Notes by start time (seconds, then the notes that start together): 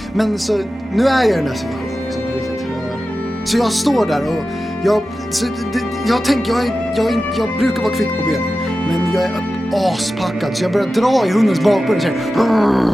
0.03 E2 A#3 C4
0.87 E4
1.81 C5
2.65 F2 A3 A#4
3.08 A4
3.88 G4
4.28 F4
5.08 E2 A#3 C4 G4
6.68 E5
7.09 D5
7.46 F2 A3 C5
8.66 A4
9.88 A#2 D4
10.76 C3 C4
11.20 D4
11.65 A#3 D4 E4